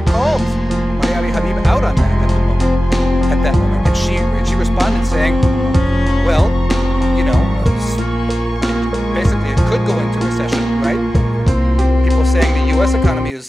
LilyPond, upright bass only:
\new Staff \with { instrumentName = "Upright bass" } { \clef bass \time 6/8 \key f \minor \tempo 4. = 63 f,,2~ f,,8 g,,8 | f,,2~ f,,8 g,,8 | f,,2~ f,,8 g,,8 | f,,2~ f,,8 aes,,8 |
bes,,2~ bes,,8 aes,,8 | bes,,2~ bes,,8 bes,,8 | c,2~ c,8 bes,,8 | }